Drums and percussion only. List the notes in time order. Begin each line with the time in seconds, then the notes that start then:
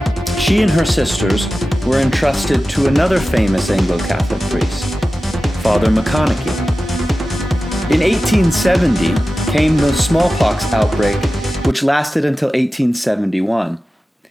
0.06 kick, closed hi-hat
0.16 closed hi-hat, high bongo
0.27 open hi-hat
0.37 open hi-hat
0.47 kick, snare, closed hi-hat
0.58 closed hi-hat, high bongo
0.68 open hi-hat
0.78 closed hi-hat
0.89 kick, closed hi-hat, high bongo
0.99 closed hi-hat
1.09 open hi-hat
1.20 closed hi-hat
1.30 kick, snare, closed hi-hat, high bongo
1.40 snare, closed hi-hat
1.51 open hi-hat
1.61 closed hi-hat, high bongo
1.72 kick, closed hi-hat, ride, high bongo
1.82 closed hi-hat
1.92 open hi-hat
2.03 closed hi-hat
2.13 kick, snare, closed hi-hat, ride, high bongo
2.23 closed hi-hat
2.34 open hi-hat
2.44 closed hi-hat, high bongo
2.54 kick, closed hi-hat, ride
2.65 closed hi-hat
2.75 open hi-hat
2.85 closed hi-hat, high bongo
2.96 kick, snare, closed hi-hat, ride
3.06 closed hi-hat
3.16 open hi-hat, high bongo
3.27 closed hi-hat
3.37 kick, closed hi-hat, ride
3.47 closed hi-hat
3.58 open hi-hat, high bongo
3.68 open hi-hat
3.78 kick, snare, ride
3.89 closed hi-hat, high bongo
3.99 open hi-hat
4.09 closed hi-hat
4.20 kick, closed hi-hat, ride
4.30 closed hi-hat, high bongo
4.41 open hi-hat
4.51 closed hi-hat
4.61 kick, snare, closed hi-hat, ride, high bongo
4.72 snare, closed hi-hat
4.82 open hi-hat
4.92 closed hi-hat
5.03 kick, closed hi-hat, ride, high bongo
5.13 closed hi-hat
5.23 open hi-hat
5.34 closed hi-hat, high bongo
5.44 kick, snare, closed hi-hat, ride
5.54 closed hi-hat
5.65 open hi-hat
5.75 closed hi-hat, high bongo
5.85 kick, closed hi-hat, ride
5.96 closed hi-hat
6.06 open hi-hat, high bongo
6.16 closed hi-hat
6.27 kick, snare, closed hi-hat, ride
6.37 closed hi-hat
6.47 open hi-hat, high bongo
6.58 closed hi-hat
6.68 kick, closed hi-hat, ride
6.78 closed hi-hat, high bongo
6.89 open hi-hat
6.99 open hi-hat
7.09 kick, snare, closed hi-hat, ride
7.20 closed hi-hat, high bongo
7.30 open hi-hat
7.40 closed hi-hat
7.51 kick, closed hi-hat, ride, high bongo
7.61 closed hi-hat
7.72 open hi-hat
7.82 closed hi-hat
7.92 kick, snare, closed hi-hat, ride, high bongo
8.03 snare, closed hi-hat
8.13 open hi-hat
8.23 closed hi-hat, high bongo
8.34 kick, closed hi-hat, ride, high bongo
8.44 closed hi-hat
8.54 open hi-hat
8.65 closed hi-hat
8.75 kick, snare, closed hi-hat, ride, high bongo
8.85 closed hi-hat
8.96 open hi-hat
9.06 closed hi-hat, high bongo
9.16 kick, closed hi-hat, ride
9.27 closed hi-hat
9.37 open hi-hat
9.47 closed hi-hat, high bongo
9.58 kick, snare, closed hi-hat, ride
9.68 closed hi-hat
9.78 open hi-hat, high bongo
9.89 closed hi-hat
9.99 kick, closed hi-hat, ride
10.09 closed hi-hat
10.20 open hi-hat, high bongo
10.30 open hi-hat
10.40 kick, snare, closed hi-hat, ride
10.51 closed hi-hat, high bongo
10.61 open hi-hat
10.72 closed hi-hat
10.82 kick, closed hi-hat, ride
10.92 closed hi-hat, high bongo
11.03 open hi-hat
11.13 closed hi-hat
11.23 kick, snare, closed hi-hat, ride, high bongo
11.34 snare, closed hi-hat
11.44 open hi-hat
11.54 closed hi-hat
11.65 kick, closed hi-hat, ride, high bongo